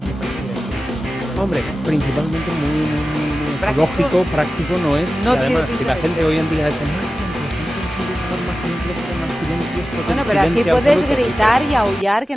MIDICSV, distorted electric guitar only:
0, 0, Header, 1, 2, 480
1, 0, Start_track
1, 0, Tempo, 323625
1, 1535, Time_signature, 4, 2, 24, 8
1, 17822, End_track
2, 0, Start_track
2, 0, Title_t, "Distorted electric guitar"
2, 0, Program_c, 0, 30
2, 98, Note_on_c, 0, 48, 85
2, 100, Note_on_c, 0, 55, 95
2, 307, Note_off_c, 0, 48, 0
2, 313, Note_off_c, 0, 55, 0
2, 325, Note_on_c, 0, 48, 99
2, 330, Note_on_c, 0, 55, 107
2, 336, Note_on_c, 0, 60, 105
2, 555, Note_off_c, 0, 48, 0
2, 558, Note_off_c, 0, 55, 0
2, 561, Note_off_c, 0, 60, 0
2, 579, Note_on_c, 0, 55, 91
2, 585, Note_on_c, 0, 48, 81
2, 793, Note_off_c, 0, 55, 0
2, 796, Note_off_c, 0, 48, 0
2, 816, Note_on_c, 0, 48, 73
2, 822, Note_on_c, 0, 55, 80
2, 1031, Note_off_c, 0, 48, 0
2, 1034, Note_off_c, 0, 55, 0
2, 1054, Note_on_c, 0, 48, 92
2, 1056, Note_on_c, 0, 55, 100
2, 1062, Note_on_c, 0, 60, 98
2, 1280, Note_off_c, 0, 48, 0
2, 1281, Note_off_c, 0, 55, 0
2, 1284, Note_off_c, 0, 60, 0
2, 1298, Note_on_c, 0, 48, 69
2, 1306, Note_on_c, 0, 55, 68
2, 1513, Note_off_c, 0, 48, 0
2, 1516, Note_off_c, 0, 55, 0
2, 1542, Note_on_c, 0, 48, 99
2, 1549, Note_on_c, 0, 55, 100
2, 1554, Note_on_c, 0, 60, 112
2, 1765, Note_off_c, 0, 48, 0
2, 1768, Note_off_c, 0, 55, 0
2, 1771, Note_off_c, 0, 60, 0
2, 1780, Note_on_c, 0, 48, 70
2, 1788, Note_on_c, 0, 55, 78
2, 1994, Note_off_c, 0, 48, 0
2, 1998, Note_off_c, 0, 55, 0
2, 2013, Note_on_c, 0, 48, 86
2, 2023, Note_on_c, 0, 55, 87
2, 2231, Note_off_c, 0, 48, 0
2, 2236, Note_off_c, 0, 55, 0
2, 2272, Note_on_c, 0, 48, 90
2, 2279, Note_on_c, 0, 60, 106
2, 2283, Note_on_c, 0, 55, 93
2, 2490, Note_off_c, 0, 48, 0
2, 2493, Note_off_c, 0, 60, 0
2, 2496, Note_off_c, 0, 55, 0
2, 2518, Note_on_c, 0, 55, 88
2, 2520, Note_on_c, 0, 48, 74
2, 2723, Note_off_c, 0, 55, 0
2, 2724, Note_off_c, 0, 48, 0
2, 2742, Note_on_c, 0, 48, 77
2, 2751, Note_on_c, 0, 55, 78
2, 2956, Note_off_c, 0, 48, 0
2, 2960, Note_off_c, 0, 55, 0
2, 2980, Note_on_c, 0, 48, 90
2, 2980, Note_on_c, 0, 55, 97
2, 2982, Note_on_c, 0, 60, 106
2, 3198, Note_off_c, 0, 48, 0
2, 3204, Note_off_c, 0, 55, 0
2, 3206, Note_off_c, 0, 60, 0
2, 3215, Note_on_c, 0, 48, 70
2, 3224, Note_on_c, 0, 55, 77
2, 3433, Note_off_c, 0, 48, 0
2, 3437, Note_off_c, 0, 55, 0
2, 3460, Note_on_c, 0, 38, 93
2, 3466, Note_on_c, 0, 45, 97
2, 3468, Note_on_c, 0, 50, 108
2, 3690, Note_off_c, 0, 50, 0
2, 3695, Note_off_c, 0, 45, 0
2, 3701, Note_off_c, 0, 38, 0
2, 3708, Note_on_c, 0, 50, 88
2, 3713, Note_on_c, 0, 45, 79
2, 3719, Note_on_c, 0, 38, 74
2, 3932, Note_off_c, 0, 38, 0
2, 3944, Note_off_c, 0, 45, 0
2, 3950, Note_off_c, 0, 50, 0
2, 3950, Note_on_c, 0, 38, 92
2, 3961, Note_on_c, 0, 45, 101
2, 3968, Note_on_c, 0, 50, 106
2, 4178, Note_off_c, 0, 50, 0
2, 4182, Note_off_c, 0, 45, 0
2, 4193, Note_off_c, 0, 38, 0
2, 4196, Note_on_c, 0, 50, 94
2, 4200, Note_on_c, 0, 45, 83
2, 4211, Note_on_c, 0, 38, 76
2, 4408, Note_off_c, 0, 38, 0
2, 4411, Note_off_c, 0, 45, 0
2, 4414, Note_off_c, 0, 50, 0
2, 4426, Note_on_c, 0, 38, 87
2, 4429, Note_on_c, 0, 45, 91
2, 4432, Note_on_c, 0, 50, 88
2, 4648, Note_off_c, 0, 50, 0
2, 4659, Note_off_c, 0, 38, 0
2, 4661, Note_off_c, 0, 45, 0
2, 4666, Note_on_c, 0, 50, 103
2, 4677, Note_on_c, 0, 38, 86
2, 4678, Note_on_c, 0, 45, 93
2, 4879, Note_off_c, 0, 38, 0
2, 4889, Note_off_c, 0, 45, 0
2, 4894, Note_off_c, 0, 50, 0
2, 4897, Note_on_c, 0, 38, 85
2, 4907, Note_on_c, 0, 45, 88
2, 4911, Note_on_c, 0, 50, 98
2, 5124, Note_off_c, 0, 38, 0
2, 5127, Note_off_c, 0, 45, 0
2, 5131, Note_off_c, 0, 50, 0
2, 5133, Note_on_c, 0, 55, 96
2, 5134, Note_on_c, 0, 48, 87
2, 5146, Note_on_c, 0, 60, 93
2, 5364, Note_off_c, 0, 60, 0
2, 5370, Note_off_c, 0, 48, 0
2, 5377, Note_off_c, 0, 55, 0
2, 5382, Note_on_c, 0, 60, 102
2, 5383, Note_on_c, 0, 55, 99
2, 5388, Note_on_c, 0, 48, 90
2, 5614, Note_off_c, 0, 48, 0
2, 5623, Note_off_c, 0, 60, 0
2, 5632, Note_on_c, 0, 48, 77
2, 5633, Note_off_c, 0, 55, 0
2, 5639, Note_on_c, 0, 55, 83
2, 5640, Note_on_c, 0, 60, 86
2, 5823, Note_off_c, 0, 60, 0
2, 5835, Note_off_c, 0, 48, 0
2, 5840, Note_on_c, 0, 60, 110
2, 5843, Note_off_c, 0, 55, 0
2, 5849, Note_on_c, 0, 55, 100
2, 5853, Note_on_c, 0, 48, 84
2, 6060, Note_off_c, 0, 48, 0
2, 6066, Note_off_c, 0, 60, 0
2, 6075, Note_off_c, 0, 55, 0
2, 6078, Note_on_c, 0, 48, 91
2, 6081, Note_on_c, 0, 55, 93
2, 6084, Note_on_c, 0, 60, 103
2, 6315, Note_off_c, 0, 60, 0
2, 6332, Note_on_c, 0, 60, 91
2, 6333, Note_off_c, 0, 48, 0
2, 6340, Note_off_c, 0, 55, 0
2, 6346, Note_on_c, 0, 55, 81
2, 6351, Note_on_c, 0, 48, 80
2, 6558, Note_off_c, 0, 48, 0
2, 6574, Note_off_c, 0, 60, 0
2, 6576, Note_off_c, 0, 55, 0
2, 6576, Note_on_c, 0, 48, 93
2, 6582, Note_on_c, 0, 55, 107
2, 6592, Note_on_c, 0, 60, 105
2, 6783, Note_off_c, 0, 60, 0
2, 6797, Note_off_c, 0, 48, 0
2, 6799, Note_off_c, 0, 55, 0
2, 6800, Note_on_c, 0, 60, 98
2, 6805, Note_on_c, 0, 55, 78
2, 6815, Note_on_c, 0, 48, 78
2, 7037, Note_off_c, 0, 60, 0
2, 7044, Note_off_c, 0, 48, 0
2, 7050, Note_off_c, 0, 55, 0
2, 7053, Note_on_c, 0, 43, 92
2, 7056, Note_on_c, 0, 50, 91
2, 7057, Note_on_c, 0, 55, 90
2, 7261, Note_off_c, 0, 50, 0
2, 7265, Note_off_c, 0, 55, 0
2, 7270, Note_on_c, 0, 55, 112
2, 7279, Note_on_c, 0, 50, 102
2, 7283, Note_off_c, 0, 43, 0
2, 7289, Note_on_c, 0, 43, 92
2, 7502, Note_off_c, 0, 50, 0
2, 7513, Note_off_c, 0, 43, 0
2, 7519, Note_on_c, 0, 43, 86
2, 7519, Note_on_c, 0, 50, 85
2, 7522, Note_off_c, 0, 55, 0
2, 7528, Note_on_c, 0, 55, 97
2, 7748, Note_off_c, 0, 50, 0
2, 7752, Note_off_c, 0, 55, 0
2, 7758, Note_on_c, 0, 55, 114
2, 7766, Note_on_c, 0, 50, 100
2, 7768, Note_off_c, 0, 43, 0
2, 7773, Note_on_c, 0, 43, 92
2, 7991, Note_off_c, 0, 50, 0
2, 8002, Note_off_c, 0, 43, 0
2, 8007, Note_on_c, 0, 43, 81
2, 8009, Note_on_c, 0, 50, 96
2, 8013, Note_off_c, 0, 55, 0
2, 8019, Note_on_c, 0, 55, 100
2, 8227, Note_off_c, 0, 55, 0
2, 8236, Note_off_c, 0, 50, 0
2, 8242, Note_off_c, 0, 43, 0
2, 8244, Note_on_c, 0, 55, 91
2, 8254, Note_on_c, 0, 50, 87
2, 8259, Note_on_c, 0, 43, 76
2, 8465, Note_off_c, 0, 43, 0
2, 8472, Note_off_c, 0, 55, 0
2, 8479, Note_off_c, 0, 50, 0
2, 8483, Note_on_c, 0, 43, 101
2, 8490, Note_on_c, 0, 55, 102
2, 8497, Note_on_c, 0, 50, 97
2, 8704, Note_off_c, 0, 55, 0
2, 8713, Note_off_c, 0, 43, 0
2, 8716, Note_off_c, 0, 50, 0
2, 8722, Note_on_c, 0, 55, 91
2, 8730, Note_on_c, 0, 43, 84
2, 8734, Note_on_c, 0, 50, 86
2, 8942, Note_off_c, 0, 43, 0
2, 8954, Note_off_c, 0, 50, 0
2, 8954, Note_off_c, 0, 55, 0
2, 8960, Note_on_c, 0, 43, 73
2, 8972, Note_on_c, 0, 50, 80
2, 8972, Note_on_c, 0, 55, 91
2, 9188, Note_off_c, 0, 55, 0
2, 9198, Note_off_c, 0, 50, 0
2, 9201, Note_off_c, 0, 43, 0
2, 9206, Note_on_c, 0, 55, 109
2, 9216, Note_on_c, 0, 50, 91
2, 9219, Note_on_c, 0, 43, 89
2, 9419, Note_off_c, 0, 43, 0
2, 9437, Note_off_c, 0, 50, 0
2, 9437, Note_on_c, 0, 43, 89
2, 9444, Note_off_c, 0, 55, 0
2, 9454, Note_on_c, 0, 50, 82
2, 9462, Note_on_c, 0, 55, 91
2, 9663, Note_off_c, 0, 55, 0
2, 9670, Note_off_c, 0, 50, 0
2, 9675, Note_off_c, 0, 43, 0
2, 9680, Note_on_c, 0, 55, 115
2, 9688, Note_on_c, 0, 50, 99
2, 9693, Note_on_c, 0, 43, 85
2, 9911, Note_off_c, 0, 43, 0
2, 9920, Note_off_c, 0, 50, 0
2, 9922, Note_off_c, 0, 55, 0
2, 9929, Note_on_c, 0, 43, 83
2, 9937, Note_on_c, 0, 50, 91
2, 9940, Note_on_c, 0, 55, 89
2, 10162, Note_off_c, 0, 55, 0
2, 10173, Note_off_c, 0, 50, 0
2, 10175, Note_off_c, 0, 43, 0
2, 10179, Note_on_c, 0, 55, 91
2, 10190, Note_on_c, 0, 50, 86
2, 10193, Note_on_c, 0, 43, 79
2, 10405, Note_off_c, 0, 43, 0
2, 10420, Note_off_c, 0, 50, 0
2, 10423, Note_on_c, 0, 43, 94
2, 10424, Note_off_c, 0, 55, 0
2, 10437, Note_on_c, 0, 50, 97
2, 10442, Note_on_c, 0, 55, 105
2, 10655, Note_off_c, 0, 55, 0
2, 10662, Note_off_c, 0, 50, 0
2, 10672, Note_on_c, 0, 55, 94
2, 10673, Note_off_c, 0, 43, 0
2, 10680, Note_on_c, 0, 50, 84
2, 10691, Note_on_c, 0, 43, 74
2, 10878, Note_off_c, 0, 43, 0
2, 10880, Note_off_c, 0, 50, 0
2, 10891, Note_off_c, 0, 55, 0
2, 10896, Note_on_c, 0, 43, 78
2, 10898, Note_on_c, 0, 50, 83
2, 10908, Note_on_c, 0, 55, 79
2, 11125, Note_off_c, 0, 43, 0
2, 11127, Note_off_c, 0, 50, 0
2, 11132, Note_off_c, 0, 55, 0
2, 11145, Note_on_c, 0, 38, 89
2, 11151, Note_on_c, 0, 45, 103
2, 11161, Note_on_c, 0, 50, 107
2, 11375, Note_off_c, 0, 50, 0
2, 11380, Note_off_c, 0, 45, 0
2, 11387, Note_off_c, 0, 38, 0
2, 11393, Note_on_c, 0, 50, 84
2, 11398, Note_on_c, 0, 45, 89
2, 11405, Note_on_c, 0, 38, 72
2, 11609, Note_off_c, 0, 38, 0
2, 11619, Note_off_c, 0, 45, 0
2, 11627, Note_on_c, 0, 38, 95
2, 11628, Note_off_c, 0, 50, 0
2, 11637, Note_on_c, 0, 45, 105
2, 11645, Note_on_c, 0, 50, 103
2, 11844, Note_off_c, 0, 50, 0
2, 11851, Note_off_c, 0, 45, 0
2, 11858, Note_off_c, 0, 38, 0
2, 11861, Note_on_c, 0, 50, 87
2, 11869, Note_on_c, 0, 45, 83
2, 11876, Note_on_c, 0, 38, 73
2, 12078, Note_off_c, 0, 38, 0
2, 12087, Note_off_c, 0, 45, 0
2, 12092, Note_off_c, 0, 50, 0
2, 12095, Note_on_c, 0, 38, 80
2, 12104, Note_on_c, 0, 45, 92
2, 12110, Note_on_c, 0, 50, 96
2, 12320, Note_off_c, 0, 50, 0
2, 12333, Note_off_c, 0, 45, 0
2, 12336, Note_off_c, 0, 38, 0
2, 12338, Note_on_c, 0, 50, 116
2, 12351, Note_on_c, 0, 45, 96
2, 12354, Note_on_c, 0, 38, 86
2, 12545, Note_off_c, 0, 38, 0
2, 12560, Note_off_c, 0, 45, 0
2, 12562, Note_off_c, 0, 50, 0
2, 12563, Note_on_c, 0, 38, 87
2, 12578, Note_on_c, 0, 45, 81
2, 12580, Note_on_c, 0, 50, 88
2, 12798, Note_off_c, 0, 38, 0
2, 12805, Note_off_c, 0, 45, 0
2, 12806, Note_off_c, 0, 50, 0
2, 12818, Note_on_c, 0, 48, 98
2, 12819, Note_on_c, 0, 55, 89
2, 12826, Note_on_c, 0, 60, 93
2, 13036, Note_off_c, 0, 60, 0
2, 13047, Note_off_c, 0, 48, 0
2, 13049, Note_off_c, 0, 55, 0
2, 13053, Note_on_c, 0, 60, 116
2, 13055, Note_on_c, 0, 55, 105
2, 13064, Note_on_c, 0, 48, 86
2, 13284, Note_off_c, 0, 48, 0
2, 13296, Note_off_c, 0, 60, 0
2, 13301, Note_on_c, 0, 48, 86
2, 13307, Note_off_c, 0, 55, 0
2, 13313, Note_on_c, 0, 55, 91
2, 13314, Note_on_c, 0, 60, 95
2, 13525, Note_off_c, 0, 60, 0
2, 13531, Note_off_c, 0, 48, 0
2, 13543, Note_on_c, 0, 60, 108
2, 13544, Note_off_c, 0, 55, 0
2, 13549, Note_on_c, 0, 48, 98
2, 13550, Note_on_c, 0, 55, 94
2, 13766, Note_off_c, 0, 48, 0
2, 13768, Note_off_c, 0, 60, 0
2, 13777, Note_off_c, 0, 55, 0
2, 13783, Note_on_c, 0, 55, 98
2, 13784, Note_on_c, 0, 48, 93
2, 13786, Note_on_c, 0, 60, 92
2, 14005, Note_off_c, 0, 60, 0
2, 14016, Note_off_c, 0, 48, 0
2, 14022, Note_on_c, 0, 60, 88
2, 14030, Note_off_c, 0, 55, 0
2, 14034, Note_on_c, 0, 48, 82
2, 14036, Note_on_c, 0, 55, 90
2, 14246, Note_off_c, 0, 48, 0
2, 14255, Note_off_c, 0, 55, 0
2, 14258, Note_off_c, 0, 60, 0
2, 14261, Note_on_c, 0, 55, 94
2, 14264, Note_on_c, 0, 48, 102
2, 14276, Note_on_c, 0, 60, 111
2, 14471, Note_off_c, 0, 60, 0
2, 14484, Note_off_c, 0, 48, 0
2, 14488, Note_off_c, 0, 55, 0
2, 14489, Note_on_c, 0, 60, 89
2, 14494, Note_on_c, 0, 55, 93
2, 14501, Note_on_c, 0, 48, 81
2, 14719, Note_off_c, 0, 60, 0
2, 14725, Note_off_c, 0, 48, 0
2, 14735, Note_off_c, 0, 55, 0
2, 14739, Note_on_c, 0, 43, 92
2, 14740, Note_on_c, 0, 50, 89
2, 14751, Note_on_c, 0, 55, 97
2, 14964, Note_off_c, 0, 50, 0
2, 14967, Note_off_c, 0, 55, 0
2, 14973, Note_on_c, 0, 55, 107
2, 14980, Note_off_c, 0, 43, 0
2, 14982, Note_on_c, 0, 50, 99
2, 14986, Note_on_c, 0, 43, 87
2, 15199, Note_off_c, 0, 50, 0
2, 15204, Note_off_c, 0, 43, 0
2, 15210, Note_on_c, 0, 43, 90
2, 15216, Note_off_c, 0, 55, 0
2, 15217, Note_on_c, 0, 50, 89
2, 15222, Note_on_c, 0, 55, 94
2, 15434, Note_off_c, 0, 50, 0
2, 15435, Note_off_c, 0, 55, 0
2, 15441, Note_on_c, 0, 55, 108
2, 15447, Note_off_c, 0, 43, 0
2, 15452, Note_on_c, 0, 50, 112
2, 15453, Note_on_c, 0, 43, 93
2, 15661, Note_off_c, 0, 50, 0
2, 15662, Note_off_c, 0, 43, 0
2, 15668, Note_on_c, 0, 43, 85
2, 15677, Note_off_c, 0, 55, 0
2, 15679, Note_on_c, 0, 50, 94
2, 15683, Note_on_c, 0, 55, 99
2, 15911, Note_off_c, 0, 50, 0
2, 15920, Note_off_c, 0, 55, 0
2, 15926, Note_on_c, 0, 55, 90
2, 15928, Note_on_c, 0, 50, 88
2, 15933, Note_off_c, 0, 43, 0
2, 15938, Note_on_c, 0, 43, 81
2, 16140, Note_off_c, 0, 50, 0
2, 16151, Note_off_c, 0, 43, 0
2, 16157, Note_on_c, 0, 43, 101
2, 16158, Note_on_c, 0, 50, 96
2, 16166, Note_off_c, 0, 55, 0
2, 16172, Note_on_c, 0, 55, 108
2, 16390, Note_off_c, 0, 50, 0
2, 16400, Note_off_c, 0, 55, 0
2, 16406, Note_on_c, 0, 55, 100
2, 16407, Note_on_c, 0, 50, 95
2, 16413, Note_off_c, 0, 43, 0
2, 16419, Note_on_c, 0, 43, 87
2, 16640, Note_off_c, 0, 50, 0
2, 16647, Note_off_c, 0, 43, 0
2, 16649, Note_off_c, 0, 55, 0
2, 16653, Note_on_c, 0, 43, 73
2, 16655, Note_on_c, 0, 55, 85
2, 16658, Note_on_c, 0, 50, 86
2, 16857, Note_off_c, 0, 55, 0
2, 16870, Note_off_c, 0, 50, 0
2, 16875, Note_off_c, 0, 43, 0
2, 16875, Note_on_c, 0, 55, 123
2, 16888, Note_on_c, 0, 50, 105
2, 16893, Note_on_c, 0, 43, 96
2, 17110, Note_off_c, 0, 43, 0
2, 17120, Note_off_c, 0, 55, 0
2, 17123, Note_off_c, 0, 50, 0
2, 17128, Note_on_c, 0, 43, 92
2, 17137, Note_on_c, 0, 55, 99
2, 17141, Note_on_c, 0, 50, 91
2, 17350, Note_off_c, 0, 55, 0
2, 17352, Note_off_c, 0, 50, 0
2, 17359, Note_off_c, 0, 43, 0
2, 17367, Note_on_c, 0, 55, 124
2, 17370, Note_on_c, 0, 50, 111
2, 17377, Note_on_c, 0, 43, 97
2, 17588, Note_off_c, 0, 43, 0
2, 17590, Note_off_c, 0, 50, 0
2, 17594, Note_off_c, 0, 55, 0
2, 17605, Note_on_c, 0, 43, 93
2, 17607, Note_on_c, 0, 50, 91
2, 17612, Note_on_c, 0, 55, 102
2, 17812, Note_off_c, 0, 55, 0
2, 17822, Note_off_c, 0, 43, 0
2, 17822, Note_off_c, 0, 50, 0
2, 17822, End_track
0, 0, End_of_file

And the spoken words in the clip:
mí me parece divertidísimo. Hombre, principalmente muy, muy, muy, muy ecológico, práctico no es. y además, si la gente hoy en día es de más silencioso, no tienes un vibrador más silencioso que más silencioso que Bueno, pero así puedes gritar y aullar que